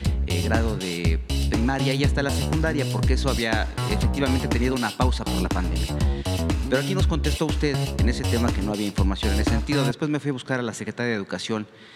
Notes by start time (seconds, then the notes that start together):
0.05 C#2, kick, closed hi-hat
0.30 F#2, open hi-hat
0.43 E2, closed hi-hat
0.54 kick, snare, closed hi-hat
0.68 C#3, closed hi-hat
0.81 open hi-hat
0.93 closed hi-hat
1.05 kick, closed hi-hat
1.29 C#2, open hi-hat
1.43 closed hi-hat
1.54 C#3, kick, snare, closed hi-hat
1.79 C#3, open hi-hat
1.91 closed hi-hat
2.04 B1, kick, closed hi-hat
2.29 E2, open hi-hat
2.41 D2, closed hi-hat
2.53 kick, snare, closed hi-hat
2.66 B2, closed hi-hat
2.79 open hi-hat
2.91 closed hi-hat
3.03 B1, kick, closed hi-hat
3.28 open hi-hat
3.40 closed hi-hat
3.53 kick, snare, closed hi-hat
3.77 B2, open hi-hat
3.90 B1, closed hi-hat
4.01 B1, kick, closed hi-hat
4.14 closed hi-hat
4.26 E2, open hi-hat
4.40 D2, closed hi-hat
4.51 kick, snare, closed hi-hat
4.64 B2, closed hi-hat
4.76 open hi-hat
4.89 closed hi-hat
5.01 kick, closed hi-hat
5.26 B1, open hi-hat
5.39 closed hi-hat
5.51 kick, snare, closed hi-hat
5.64 B1, closed hi-hat
5.76 open hi-hat
5.88 D2, closed hi-hat
6.00 C#2, kick, closed hi-hat
6.25 F#2, open hi-hat
6.38 E2, closed hi-hat
6.50 kick, snare, closed hi-hat
6.63 C#3, closed hi-hat
6.74 open hi-hat
6.88 closed hi-hat
6.99 C#2, kick, closed hi-hat
7.24 open hi-hat
7.37 closed hi-hat
7.49 kick, snare, closed hi-hat
7.74 C#3, open hi-hat
7.86 C#2, closed hi-hat
7.99 C#2, kick, closed hi-hat
8.23 F#2, open hi-hat
8.36 E2, closed hi-hat
8.48 kick, snare, closed hi-hat
8.61 C#3, closed hi-hat
8.74 open hi-hat
8.87 closed hi-hat
8.98 kick, closed hi-hat
9.23 C#2, open hi-hat
9.36 closed hi-hat
9.47 C#3, kick, snare, closed hi-hat
9.72 C#3, open hi-hat
9.85 closed hi-hat